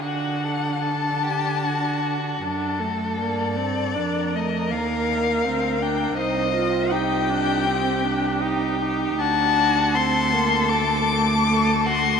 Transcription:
<<
  \new Staff \with { instrumentName = "Violin" } { \time 4/4 \key d \phrygian \tempo 4 = 79 fis''4 a''2~ a''8 r8 | d''4. ees''8 f''4. g''8 | ees''4 g''2~ g''8 r8 | a''4 c'''4 d'''4. c'''8 | }
  \new Staff \with { instrumentName = "Violin" } { \time 4/4 \key d \phrygian fis'8 a'8 a'8 g'8 fis'4 a'4~ | a'4 bes'2. | c''4 g'2 g'4 | fis'4 a'2 a'8 fis'8 | }
  \new Staff \with { instrumentName = "Viola" } { \time 4/4 \key d \phrygian d'2. d'8 a8 | bes8 c'8 d'8 a8 bes4 c'8 d'8 | ees'8 f'8 ees'8 d'8 c'8 d'8 ees'8 ees'8 | d'4 c'8 bes8 a8 a4. | }
  \new Staff \with { instrumentName = "Cello" } { \clef bass \time 4/4 \key d \phrygian d2. fis,4 | g,4 f,4 ees,4 d,4 | c,1 | d,1 | }
>>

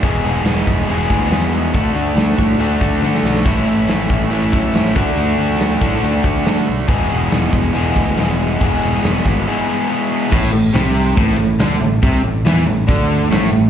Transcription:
<<
  \new Staff \with { instrumentName = "Overdriven electric guitar" } { \time 4/4 \key a \major \tempo 4 = 140 <e, b, e gis b gis'>8 <e gis b gis'>8 <e gis b gis'>8 <e, b, e gis b gis'>8 <e gis b gis'>8 <e gis b gis'>8 <e, b, e gis b gis'>8 <e gis b gis'>8 | <d a d' fis'>8 <a d' fis'>8 <d a d' fis'>8 <d a d' fis'>8 <d a d' fis'>8 <a d' fis'>8 <d a d' fis'>8 <a d' fis'>8 | <a, e a cis' e'>8 <a cis' e'>8 <e a cis' e'>8 <a, e a cis' e'>8 <e a cis' e'>8 <a cis' e'>8 <a, e a cis' e'>8 <d a d' fis'>8 | <d a d' fis'>8 <a d' fis'>8 <d a d' fis'>8 <d a d' fis'>8 <d a d' fis'>8 <a d' fis'>8 <d a d' fis'>8 <a d' fis'>8 |
<e, b, e gis b gis'>8 <e gis b gis'>8 <e gis b gis'>8 <e, b, e gis b gis'>8 <e gis b gis'>8 <e gis b gis'>8 <e, b, e gis b gis'>8 <e gis b gis'>8 | <e, b, e gis b gis'>8 <e gis b gis'>8 <e gis b gis'>8 <e, b, e gis b gis'>8 <e gis b gis'>8 <e gis b gis'>8 <e, b, e gis b gis'>8 <e gis b gis'>8 | a,8 a,8 c4 a,8 a,8 d8 a,8 | c8 a,8 e8 a,8 d4 a,8 a,8 | }
  \new Staff \with { instrumentName = "Overdriven electric guitar" } { \clef bass \time 4/4 \key a \major <e, b, e gis b gis'>2 <e, b, e gis b gis'>2 | <d a d' fis'>2 <d a d' fis'>2 | <a, e a cis' e'>2 <a, e a cis' e'>4. <d a d' fis'>8~ | <d a d' fis'>4. <d a d' fis'>2 r8 |
<e, b, e gis b gis'>2 <e, b, e gis b gis'>2 | <e, b, e gis b gis'>2 <e, b, e gis b gis'>2 | a,8 a,8 c4 a,8 a,8 d8 a,8 | c8 a,8 e8 a,8 d4 a,8 a,8 | }
  \new Staff \with { instrumentName = "Distorted electric guitar" } { \clef bass \time 4/4 \key a \major r1 | r1 | r1 | r1 |
r1 | r1 | a,8 a,8 c4 a,8 a,8 d8 a,8 | c8 a,8 e8 a,8 d4 a,8 a,8 | }
  \new Staff \with { instrumentName = "Fingered electric bass" } { \clef bass \time 4/4 \key a \major e,,8 e,,8 e,,8 e,,8 e,,8 d,8 e,4 | d,8 d,8 d,8 a,8 d,8 d,8 d8 b,,8 | a,,8 a,,8 a,,8 a,,8 a,,8 fis,8 a,,8 d,8 | d,8 d,8 d,8 a,8 d,8 d,8 d8 b,,8 |
e,,8 e,,8 e,,8 e,,8 e,,8 d,8 e,,4 | e,,8 e,,8 e,,8 gis,,8 r2 | a,,8 a,,8 c,4 a,,8 a,,8 d,8 a,,8 | c,8 a,,8 e,8 a,,8 d,4 a,,8 a,,8 | }
  \new DrumStaff \with { instrumentName = "Drums" } \drummode { \time 4/4 <hh bd>8 <hh sn>8 <hh sn>8 <hh bd>8 hh8 <hh bd>8 <hh sn>8 hh8 | <hh bd>8 hh8 <hh sn>8 <hh bd>8 hh8 <hh bd>8 sn16 sn16 sn16 sn16 | <hh bd>8 hh8 <hh sn>8 <hh bd>8 hh8 <hh bd>8 <hh sn>8 <hh bd>8 | hh8 hh16 sn16 <hh sn>8 <hh bd>8 hh8 <hh bd>8 <hh sn>8 hh8 |
<hh bd>8 hh8 <hh sn>8 <hh bd>8 hh8 <hh bd>8 <hh sn>8 hh8 | <hh bd>8 <hh sn>16 sn16 <hh sn>8 <hh bd>8 r4 r4 | <cymc bd>4 <hho sn>4 <hho bd>16 sn8. <hho sn>4 | <hho bd>4 <hho sn>4 <hho bd>4 <hho sn>4 | }
>>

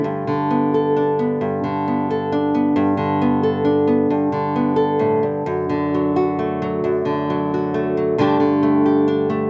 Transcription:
\new Staff \with { instrumentName = "Nylon-string guitar" } { \time 3/4 \key g \lydian \tempo 4 = 133 << { r4 b8 a'8 d'8 b8 | r4 b8 a'8 d'8 b8 | r4 b8 a'8 d'8 b8 | r4 b8 a'4. |
r4 fis8 fis'8 a8 fis8~ | fis4 fis8 fis'8 a8 fis8 | <d a d' g'>4 a8 g'8 d'8 a8 | } \\ { <g, d>8 d2~ d8 | g,8 d2~ d8 | g,8 d2~ d8 | g,8 d4. a,8 g,8 |
fis,8 d2~ d8 | fis,8 d2~ d8 | g,8 d2~ d8 | } >> }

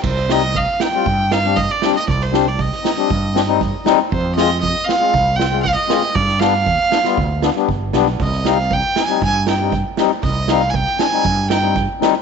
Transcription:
<<
  \new Staff \with { instrumentName = "Violin" } { \time 4/4 \key c \minor \tempo 4 = 118 c''8 ees''8 f''8 g''4 f''8 ees''16 d''8 ees''16 | d''16 c''8 d''16 ees''2~ ees''8 r8 | c''8 ees''8 ees''8 f''4 g''8 f''16 ees''8. | d''8 f''2 r4. |
ees''8 f''8 g''8 aes''8 aes''8 g''8 r4 | ees''8 f''16. aes''32 g''8 aes''4 g''8 r4 | }
  \new Staff \with { instrumentName = "Accordion" } { \time 4/4 \key c \minor r8 <g c' ees'>16 r8. <c' ees'>16 <g c' f'>16 r8 <c' ees'>16 <g c' d'>16 r8 <g c' d'>16 r16 | r8 <g c' d'>16 r8. <c' ees'>16 <g c' d'>16 r8 <c' d'>16 <g c' ees'>16 r8 <g c' ees'>16 r16 | r8 <aes c' f'>16 r8. <c' f'>16 <aes c' f'>16 r8 <c' f'>16 <aes c' f'>16 r8 <aes c' f'>16 r16 | r8 <g b d'>16 r8. <b d'>16 <g b f'>16 r8 <b d'>16 <g b d'>16 r8 <g b d'>16 r16 |
r8 <g c' ees'>16 r8. <c' ees'>16 <g c' ees'>16 r8 <c' ees'>16 <g c' ees'>16 r8 <g c' ees'>16 r16 | r8 <g c' ees'>16 r8. <c' d'>16 <g c' ees'>16 r8 <c' ees'>16 <g c' ees'>16 r8 <g c' ees'>16 r16 | }
  \new Staff \with { instrumentName = "Fretless electric bass" } { \clef bass \time 4/4 \key c \minor c,2 g,2 | c,2 g,2 | f,2 c,2 | g,2 d,4 g,,8 b,,8 |
c,2 g,2 | c,2 g,2 | }
  \new DrumStaff \with { instrumentName = "Drums" } \drummode { \time 4/4 <cymc bd>16 sn16 sn8 bd8 sn8 bd8 sn16 sn16 <bd sn>8 sn8 | bd16 sn16 sn8 bd16 sn16 sn8 bd8 sn8 <bd sn>8 sn8 | bd8 sn8 bd8 sn8 bd8 sn8 <bd sn>8 sn8 | bd16 sn16 sn8 bd8 sn16 sn16 bd8 sn16 sn16 bd8 sn16 sn16 |
<bd sn>16 sn16 sn8 bd8 sn8 bd8 sn8 <bd sn>8 sn8 | <bd sn>8 sn8 bd16 sn16 sn8 bd8 sn8 <bd sn>8 sn8 | }
>>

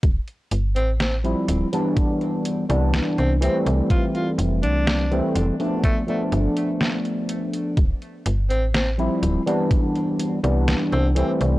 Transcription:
<<
  \new Staff \with { instrumentName = "Alto saxophone" } { \time 4/4 \key d \dorian \tempo 4 = 62 r8. c'16 c'16 r2 c'16 c'16 r16 | f'16 f'16 r16 d'8 r8. a16 a16 r4. | r8. c'16 c'16 r2 c'16 c'16 r16 | }
  \new Staff \with { instrumentName = "Tine electric piano" } { \time 4/4 \key d \dorian r4 r16 <f g c' e'>8 <e g b d'>4 <e g b d'>8. <e g a c'>8~ | <e g a c'>4~ <e g a c'>16 <e g a c'>8 <f a b d'>8 <f a b d'>4.~ <f a b d'>16 | r4 r16 <f g c' e'>8 <e g b d'>4 <e g b d'>8. <e g a c'>8 | }
  \new Staff \with { instrumentName = "FM bass" } { \clef bass \time 4/4 \key d \dorian d,,16 r16 g,,16 a,,8 r16 d,,16 r4 c,16 r16 c,16 r16 c,16 | r8 f,,16 c,8 r16 f,,16 r8. g,,16 r4 r16 | d,,16 r16 g,,16 a,,8 r16 d,,16 r4 c,16 r16 c,16 r16 c,16 | }
  \new DrumStaff \with { instrumentName = "Drums" } \drummode { \time 4/4 <hh bd>16 hh16 hh16 hh16 <hh sn>16 hh16 hh16 hh16 <hh bd>16 hh16 hh16 hh16 <hh sn>16 hh16 hh16 hh16 | <hh bd>16 hh16 hh16 hh16 <hh sn>16 hh16 hh16 hh16 <hh bd>16 hh16 hh16 hh16 <hh sn>16 hh16 hh16 hh16 | <hh bd>16 hh16 hh16 hh16 <hh sn>16 hh16 hh16 hh16 <hh bd>16 hh16 hh16 hh16 <hh sn>16 hh16 hh16 hh16 | }
>>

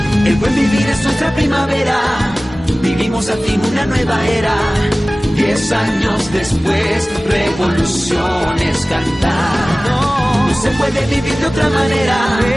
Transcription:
<<
  \new Staff \with { instrumentName = "Alto flute" } { \time 4/4 \key d \phrygian \tempo 4 = 115 r4 c''4 b'4 a'4 | r4 bes'4 a'8 g'4 aes'8~ | aes'2. r4 | r4 a'4 g'4 f'4 |
e'4 g'4. r4. | r4 bes'4 a'4 g'4 | }
  \new Staff \with { instrumentName = "Nylon-string guitar" } { \time 4/4 \key d \phrygian << { <aes c' f'>8 r8 <aes c' f'>8 <f b d'>4 <f b d'>4. | <g bes ees'>4. <g bes ees'>4 <g bes ees'>4. | <eis b dis'>4 r8 <eis b dis'>4 <eis b dis'>4 <g d' eis'>8~ | <g d' eis'>4. <g d' f'>4 <g d' f'>4. |
<bes d' g'>4 r8 <g cis' e'>4 <g cis' e'>4 <a c' f'>8~ | <a c' f'>4 <c' f'>4 r8 <a c' f'>4 <a ees' aes'>8 | } \\ { d2 g,2 | c2 g,2 | cis2 gis,2 | ees2 bes,2 |
e2 a,2 | d2 a,2 | } >> }
  \new Staff \with { instrumentName = "Upright bass" } { \clef bass \time 4/4 \key d \phrygian d,4 d,4 g,,4. g,,8 | c,4 c,4 g,4. c,8 | cis,4 cis,4 gis,,4. cis,8 | ees,4 ees,4 bes,,4. ees,8 |
e,4 e,4 a,,4. a,,8 | d,4 d,4 a,,4. d,8 | }
  \new DrumStaff \with { instrumentName = "Drums" } \drummode { \time 4/4 <hh bd ss>8 hh8 <hh ss>8 <hh bd>8 <hh bd>8 <hh ss>8 hh8 hh8 | <hh bd ss>8 hh8 hh8 <hh bd>8 <hh bd ss>8 hh8 hh8 hh8 | <hh bd ss>8 hh8 <hh ss>8 <hh bd>8 <hh bd>8 <hh ss>8 hh8 hh8 | <hh bd ss>8 hh8 hh8 <hh bd>8 <hh bd ss>8 hh8 hh8 hh8 |
<hh bd ss>8 hh8 <hh ss>8 <hh bd>8 <hh bd>8 <hh ss>8 hh8 hh8 | <hh bd ss>8 hh8 hh8 <hh bd>8 <hh bd ss>8 hh8 hh8 hh8 | }
>>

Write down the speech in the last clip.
El buen vivir es nuestra primavera, vivimos al fin una nueva era. Diez años después, revoluciones cantar. No, no se puede vivir de otra manera,